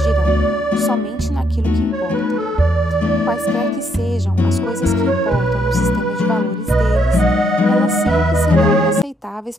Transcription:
0.00 0.41 D2 medium
0.00 0.94 D5 medium
0.25 0.51 A3 medium
0.25 0.51 B3 soft
0.25 0.51 D4 soft
0.25 0.52 F#4 medium
0.71 0.97 A3 medium
0.71 0.97 B3 medium
0.71 0.97 D4 medium
0.71 0.97 F#4 medium
1.19 1.79 D#2 medium
1.64 1.89 A3 medium
1.64 1.90 B3 medium
1.64 1.90 D#4 medium
1.64 1.90 F#4 medium
1.92 2.13 C#5 medium
2.09 2.35 A3 medium
2.09 2.35 B3 soft
2.09 2.35 D#4 soft
2.09 2.35 F#4 medium
2.09 2.37 B4 medium
2.37 2.58 A4 medium
2.58 3.17 E2 medium
2.58 3.69 D5 medium
3.01 3.26 A3 medium
3.01 3.26 B3 medium
3.01 3.27 D4 medium
3.01 3.27 E4 medium
3.47 3.72 A3 medium
3.47 3.72 B3 medium
3.47 3.72 D4 medium
3.47 3.72 E4 medium
3.94 4.53 F#2 medium
4.37 4.63 F#3 medium
4.37 4.63 B3 medium
4.37 4.63 C#4 medium
4.37 4.64 E4 medium
4.63 4.85 B4 medium
4.82 5.15 F#2 medium
4.82 5.07 F#3 medium
4.82 5.08 A#3 soft
4.82 5.08 C#4 medium
4.82 5.08 E4 medium
4.82 5.09 A#4 medium
5.07 5.29 C#5 medium
5.27 6.41 B4 medium
5.31 5.91 B1 medium
5.74 5.99 F#3 medium
5.74 5.99 A3 soft
5.74 6.00 B3 medium
5.74 6.00 D4 medium
6.19 6.45 F#3 medium
6.19 6.46 A3 medium
6.19 6.46 B3 medium
6.19 6.46 D4 medium
6.68 7.28 B1 medium
6.68 6.92 B4 medium
6.68 6.95 D#5 medium
6.94 7.14 C#5 medium
6.94 7.16 E5 medium
7.13 7.38 F#3 medium
7.13 7.39 G#3 medium
7.13 7.39 B3 soft
7.13 7.39 D#4 medium
7.17 7.59 D#5 medium
7.17 7.64 F#5 medium
7.58 7.84 F#3 medium
7.58 7.84 G#3 medium
7.58 7.84 B3 medium
7.58 7.84 D#4 medium
7.63 7.85 B4 medium
7.63 7.85 D#5 medium
7.87 8.06 D#5 medium
7.87 8.08 F#5 medium
8.06 8.65 E2 medium
8.06 8.29 B4 medium
8.06 8.32 E5 medium
8.33 8.52 B4 medium
8.33 8.54 D#5 medium
8.50 8.75 E3 medium
8.50 8.76 G#3 medium
8.50 8.76 B3 medium
8.50 8.76 D#4 medium
8.54 8.90 G#4 medium
8.54 8.92 C#5 loud
8.94 9.02 E3 medium
8.94 9.02 G#3 medium
8.94 9.02 B3 medium
8.94 9.02 D#4 medium
8.94 8.99 C#5 medium

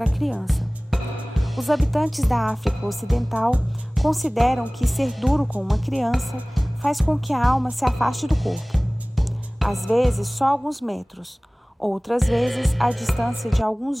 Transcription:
0.06 kick loud
0.06 cabasa medium
0.32 cabasa soft
0.50 kick medium
0.50 closed hi-hat medium
0.50 cabasa soft
0.75 cabasa medium
0.93 kick loud
0.93 cross-stick loud
0.93 cabasa medium
1.19 cabasa soft
1.36 kick medium
1.36 open hi-hat medium
1.36 cabasa soft
1.62 cabasa medium
1.80 kick loud
1.80 hi-hat pedal medium
1.80 cabasa medium
2.06 cabasa medium
2.23 kick medium
2.23 closed hi-hat medium
2.23 cabasa medium
2.48 cabasa medium
2.67 kick loud
2.67 cross-stick loud
2.67 cabasa medium
2.92 cabasa medium
3.09 kick medium
3.09 closed hi-hat medium
3.09 cabasa soft
3.35 cabasa medium
3.53 kick loud
3.53 cabasa medium
3.79 cabasa medium
3.96 kick medium
3.96 closed hi-hat medium
3.96 cabasa soft
4.23 cabasa medium
4.40 kick loud
4.40 cross-stick loud
4.40 cabasa medium
4.66 cabasa soft
4.83 kick medium
4.83 open hi-hat medium
4.83 cabasa soft
5.09 cabasa medium
5.27 kick loud
5.27 hi-hat pedal medium
5.27 cabasa medium
5.52 cabasa medium
5.70 kick medium
5.70 closed hi-hat medium
5.70 cabasa medium
5.95 cabasa medium
6.14 kick loud
6.14 cross-stick loud
6.14 cabasa medium
6.39 cabasa medium
6.56 kick medium
6.56 closed hi-hat medium
6.56 cabasa soft
6.83 cabasa medium
7.00 kick loud
7.00 cabasa medium
7.26 cabasa medium
7.44 kick medium
7.44 closed hi-hat medium
7.44 cabasa soft
7.70 cabasa medium
7.87 kick loud
7.87 cross-stick loud
7.87 cabasa medium
8.13 cabasa soft
8.30 kick medium
8.30 open hi-hat medium
8.30 cabasa soft
8.57 cabasa medium
8.74 kick loud
8.74 hi-hat pedal medium
8.74 cabasa medium
9.00 cabasa medium
9.17 kick medium
9.17 closed hi-hat medium
9.17 cabasa soft
9.43 cabasa medium
9.61 kick loud
9.61 cross-stick loud
9.61 cabasa medium
9.87 cabasa medium
10.04 kick medium
10.04 cross-stick medium
10.04 closed hi-hat medium
10.04 cabasa medium
10.31 cabasa medium
12.21 kick loud
12.21 crash medium
12.21 cabasa medium
12.47 cabasa medium
12.65 kick medium
12.65 closed hi-hat medium
12.65 cabasa medium
12.91 cabasa medium
13.09 kick loud
13.09 cross-stick loud
13.09 cabasa medium
13.35 cabasa medium
13.52 kick medium
13.52 cross-stick medium
13.52 closed hi-hat medium
13.52 cabasa medium

